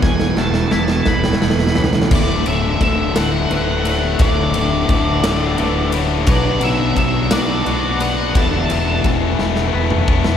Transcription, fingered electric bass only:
\new Staff \with { instrumentName = "Fingered electric bass" } { \clef bass \time 6/8 \key d \major \tempo 4. = 58 e,,8 e,,8 e,,8 d,,8 e,,8 cis,8 | d,,8 d,,8 d,,8 d,,8 d,,4 | d,,8 d,,8 d,,8 d,,8 d,,4 | b,,8 b,,8 b,,8 b,,8 b,,4 |
e,,8 e,,8 e,,8 e,,8 e,,4 | }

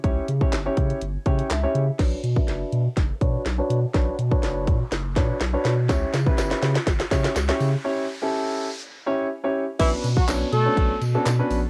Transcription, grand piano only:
\new Staff \with { instrumentName = "Grand piano" } { \time 4/4 \key b \minor \tempo 4 = 123 << { r2 r8 g''8 e''4 | r1 | r1 | r1 |
r1 | r1 | } \\ { <cis' e' g' cis''>8 r16 <cis' e' g' cis''>16 r16 <cis' e' g' cis''>8. r8 <cis' e' g' cis''>8 r16 <cis' e' g' cis''>8 r16 | <d' fis' b' cis''>8 r16 <d' fis' b' e''>4 r8. <d' fis' b' cis''>8 r16 <d' fis' b' cis''>8 r16 | <d' fis' b' cis''>8 r16 <d' fis' b' cis''>4 r8. <d' fis' b' cis''>8 r16 <d' fis' b' cis''>8 r16 | <cis' e' g' cis''>8 r16 <cis' e' g' b'>4 r8. <cis' e' g' cis''>8 r16 <cis' e' g' cis''>8 r16 |
<cis' e' g' cis''>8 r16 <cis' e' g' a'>4 r8. <cis' e' g' cis''>8 r16 <cis' e' g' cis''>8 r16 | <b cis' d' fis' b'>8 r8 <b cis' d' fis' cis''>8 r16 <b cis' d' fis' cis''>8 r8 <b cis' d' fis' a'>16 r16 <b cis' d' fis' b'>8 r16 | } >> }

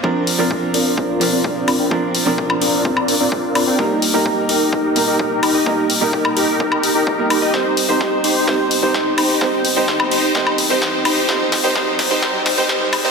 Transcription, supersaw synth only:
\new Staff \with { instrumentName = "Supersaw synth" } { \time 4/4 \key bes \major \tempo 4 = 128 <c' d' f' bes' d''>8 r16 <c' d' f' bes' d''>16 f'8 <c' d' f' bes' d''>8 <c' d'>16 <c' d' f' bes' d''>8 <c' d' f' bes' d''>16 <d' f' d''>8 <c' d' f' bes' d''>16 <c' d' f' bes' g''>16 | f'8 r16 <c' d' f' bes' d''>16 <c' d' f' bes' d''>8 <c' d' f' bes' d''>8 <c' d' f' c''>16 <c' d' f' bes' d''>8 <c' d' f' bes' d''>16 <c' d' f' bes' d''>8 <c' d' f' bes' d''>16 <c' d' f' bes' g''>16 | g'8 r16 <ees' g' bes'>16 <ees' g' bes'>8 <ees' g' bes'>8 <ees' g' bes'>16 <ees' g' bes'>8 <ees' g' bes'>16 <ees' g' bes'>8 <ees' g' bes'>16 <ees' g' ees''>16 | <ees' g' bes'>8 r16 <ees' g' bes'>16 <ees' g' bes'>8 <ees' g' bes'>8 <ees' g' bes'>16 <ees' g' bes'>8 <ees' g' bes'>16 <ees' g' bes'>8 <ees' g' bes'>16 <ees' g' ees''>16 |
<ees' g' c''>8 r16 <ees' g' c''>16 <ees' g' c''>8 <ees' g' c''>8 <ees' g' c''>8 r16 <ees' g' c''>16 <ees' g' c''>8 <ees' g' c''>8 | <ees' g' c''>8 r16 <ees' g' c''>16 <ees' g' c''>8 <ees' g' c''>8 <ees' g' c''>8 r16 <ees' g' c''>16 <ees' g' c''>8 <ees' g' c''>8 | ees'8 r16 <ees' g' c''>16 <ees' g' c''>8 r16 <ees' g' c''>16 <ees' g' c''>8 r16 <ees' g' c''>16 <ees' g' c''>8 r16 <ees' g' c''>16 | }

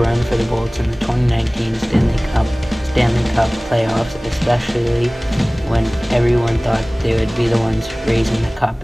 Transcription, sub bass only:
\new Staff \with { instrumentName = "Sub bass" } { \clef bass \time 4/4 \key c \mixolydian \tempo 4 = 168 g,,4. g,,16 r16 c,16 r16 g,,4 c,8 | c,16 r4 r16 c,16 r8. c,4~ c,16 c,16~ | c,4. c,16 r2 r16 | a,,16 r4 r16 a,,16 r8. a,,4~ a,,16 a,,16~ |
a,,4. a,,16 r16 g,,8 e,,16 e,,16 c,4 | a,,16 r4 r16 a,,16 r8. a,,4~ a,,16 g,,16 | }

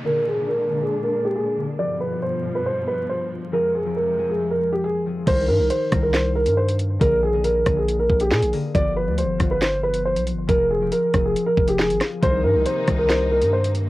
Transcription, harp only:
\new Staff \with { instrumentName = "Harp" } { \time 4/4 \key c \minor \tempo 4 = 138 <d bes aes'>8 r16 <d bes aes'>8 r16 <d bes aes'>4~ <d bes aes'>16 r8. <d bes aes'>16 r16 | <f b g'>4 r8 <f b f'>4~ <f b f'>16 r4 r16 | <f c' aes'>8 r16 <f c' g'>8 r16 <f c' aes'>4~ <f c' aes'>16 r8. <f c' aes'>16 r16 | <ees c' bes'>4 r8 <ees c' bes'>4~ <ees c' bes'>16 r4 r16 |
<d bes aes'>8 r16 <d bes aes'>8 r16 <d bes aes'>4~ <d bes aes'>16 r8. <d bes aes'>16 r16 | <f b g'>4 r8 <f b f'>4~ <f b f'>16 r4 r16 | <f c' aes'>8 r16 <f c' g'>8 r16 <f c' aes'>4~ <f c' aes'>16 r8. <f c' aes'>16 r16 | <ees c' bes'>4 r8 <ees c' bes'>4~ <ees c' bes'>16 r4 r16 | }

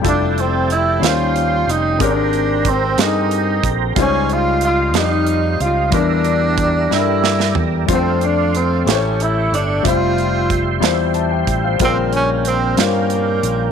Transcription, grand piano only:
<<
  \new Staff \with { instrumentName = "Grand piano" } { \time 6/8 \key f \major \tempo 4. = 61 << { r2. | r2. | r2. | r2. |
r2. | r2 <e'' a''>16 <d'' g''>8 <c'' f''>16~ | <c'' f''>16 r2 r8. | } \\ { <g e' f' a'>4 r8 <g des' f' c''>4 r8 | <aes c' g' bes'>4 r8 <c' g' aes' a' bes'>4 r8 | <g ees' f' c''>4 r8 <g ees' f' g'>4 r8 | <g d' e' bes'>4 r8 <g d' e' a' bes'>4 r8 |
<g a d' f' c''>4 r8 <a e' g' c'' cis''>4 r8 | <g f' c'' e''>4 r8 <g e' f' c''>4 r8 | <des g f' bes'>4 r8 <g c' des' f' c''>4 r8 | } >> }
  \new Staff \with { instrumentName = "Grand piano" } { \clef bass \time 6/8 \key f \major r4. ees4. | aes,4. r4. | des4. r4. | e4. r4. |
r4. a,4. | r2. | bes,4. r4. | }
>>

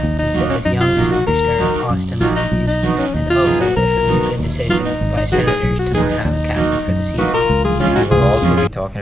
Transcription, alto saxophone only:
\new Staff \with { instrumentName = "Alto saxophone" } { \time 4/4 \key ees \minor \tempo 4 = 193 ees'8 ees'4 des'8 ees'8 f'4 ges'8 | bes'2 r4 f'8 ees'8~ | ees'8 dis'4 des'8 dis'8 f'4 fis'8 | bes'2 r4 f'8 dis'8~ |
dis'8 ees'8 ges'8 aes'4 ges'8 aes'8 ees'8 | ees'2. ces''8 bes'8~ | bes'8 aes'8 f'8 ges'8 aes'4. aes'8 | }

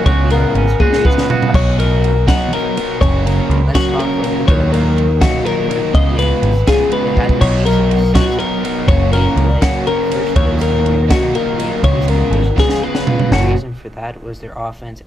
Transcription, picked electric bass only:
\new Staff \with { instrumentName = "Picked electric bass" } { \clef bass \time 6/8 \key fis \major \tempo 4. = 81 cis,4 gis,,8 r4. | b,,2 r4 | fis,,4 cis,8 r4. | dis,2 r4 |
cis,4 gis,,8 r4. | b,,2 r4 | fis,,4 cis,8 r4. | dis,2 r4 |
cis,4 gis,,8 r4. | fis,,8 r2 r8 | }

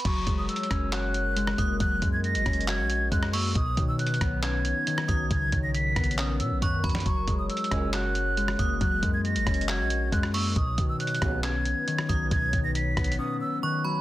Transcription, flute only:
\new Staff \with { instrumentName = "Flute" } { \time 4/4 \key b \major \tempo 4 = 137 cis'''8. dis'''16 e'''4 fis'''2 | fis'''8. gis'''16 ais'''4 gis'''4 fis'''8 e'''8 | dis'''8. e'''16 fis'''4 gis'''2 | gis'''8. ais'''16 b'''4 dis'''8 e'''8 fis'''8 r8 |
cis'''8. dis'''16 e'''4 fis'''2 | fis'''8. gis'''16 ais'''4 gis'''4 fis'''8 e'''8 | dis'''8. e'''16 fis'''4 gis'''2 | gis'''8. ais'''16 b'''4 dis'''8 e'''8 fis'''8 r8 | }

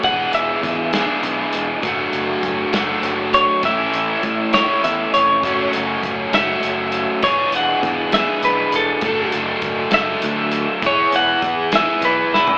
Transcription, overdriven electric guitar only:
\new Staff \with { instrumentName = "Overdriven electric guitar" } { \time 6/8 \key e \mixolydian \tempo 4. = 67 <e b d' gis'>4. <e b d' gis'>4. | <fis a d' fis'>4. <fis a d' fis'>4. | <a, e a cis' e'>4. <a, e a cis' e'>4. | <fis a cis' fis'>4. <fis a cis' fis'>4. |
<e b d' gis'>4. <e b d' gis'>4. | <fis a d' a'>4. <fis a d' a'>4. | <e b e' gis'>4. <e b e' gis'>4. | }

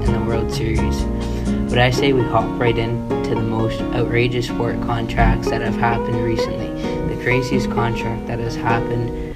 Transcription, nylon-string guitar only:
\new Staff \with { instrumentName = "Nylon-string guitar" } { \time 4/4 \key bes \minor \tempo 4 = 129 << { <aes c' f'>4 r8 <aes des' f'>4. <aes des' f'>8 r8 | \key ees \minor <ges des' f'>4 <ges des' f'>4 r8 <ges des' f'>4. | <ges des' f'>4. <ges des' f'>4. <ges des' f'>4 | <ces' ges' bes'>4 <ces' ges' bes'>4. <ces' ges' bes'>4. |
<ces' ges' bes'>4 <ces' ges' bes'>4. <ces' ges' bes'>4. | } \\ { des2 bes,2 | ees2 bes,2 | ees2 bes,2 | aes2 ees2 |
aes2 ees2 | } >> }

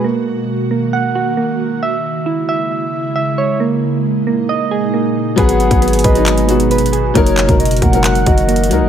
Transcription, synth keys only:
\new Staff \with { instrumentName = "Synth keys" } { \time 4/4 \key fis \mixolydian \tempo 4 = 135 ais4. ais8 fis''8 fis'8 ais4 | e''4 e'8 e''4. e''8 cis''8 | ais4. ais8 dis''8 gis'8 ais4 | b'4 b8 b'4. b'8 gis'8 |
ais4. ais8 fis''8 fis'8 ais4 | }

